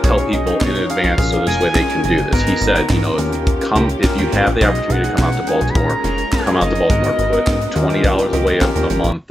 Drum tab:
HH |xxxx-xxxxxxx-xxx|xxxx-xxxxxxx-xxx|xxxx-xxxxxxx-xxx|xxxx-xxxxxxx-xxx|
CP |----x-------x---|----x-------x---|----x-------x---|----x-------x---|
SD |----o-------o---|----o-------o---|----o-------o---|----o-------o---|
BD |o---o---o---o---|o---o---o---o---|o---o---o---o---|o---o---o---o---|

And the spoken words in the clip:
tell people in advance so this way they can do this. He said, you know, if you come if you have the opportunity to come out to Baltimore, come out to Baltimore, put twenty dollars away a, a month